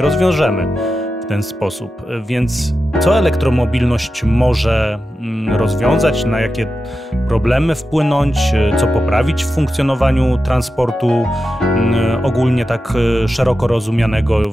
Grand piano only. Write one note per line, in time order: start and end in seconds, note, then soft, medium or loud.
0.04 0.74 F#4 medium
0.04 0.79 D#5 loud
0.41 2.90 G#3 medium
0.41 2.91 A#3 medium
0.41 0.77 E4 medium
0.76 2.55 E4 medium
0.76 2.54 C#5 medium
2.93 5.43 C#4 medium
2.93 5.43 D#4 medium
2.93 5.43 F#4 medium
2.93 5.44 A#4 medium
2.93 5.44 D#5 loud
5.47 5.83 C#4 medium
5.47 5.81 D#4 medium
5.47 5.82 F#4 medium
5.47 5.84 A#4 medium
5.47 5.83 D#5 medium
5.82 5.90 A#3 medium
5.82 8.68 D#4 medium
5.82 8.69 F#4 medium
5.82 8.69 G#4 medium
5.82 7.97 D#5 medium
5.89 8.71 B3 medium
8.00 8.35 D#5 medium
8.00 8.35 G#5 medium
8.36 8.55 C#5 medium
8.36 8.55 F#5 medium
8.56 8.72 A#4 medium
8.56 8.72 D#5 medium
8.71 11.57 C#4 medium
8.71 11.57 D#4 medium
8.71 11.57 F#4 medium
8.71 11.58 A#4 medium
8.71 10.86 D#5 loud
10.89 11.08 C#5 medium
10.89 11.08 F#5 medium
11.09 11.24 D#5 medium
11.09 11.24 G#5 medium
11.24 11.44 D#5 medium
11.24 11.43 A#5 medium
11.44 11.79 G#5 medium
11.44 11.79 C#6 medium
11.60 14.45 C#4 medium
11.60 14.45 E4 medium
11.60 14.45 F#4 medium
11.60 14.45 A#4 medium
11.60 14.45 E5 loud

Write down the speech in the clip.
rozwiążemy w ten sposób. Więc co elektromobilność może mm, rozwiązać, na jakie problemy wpłynąć, co poprawić w funkcjonowaniu transportu ogólnie tak e, szeroko rozumianego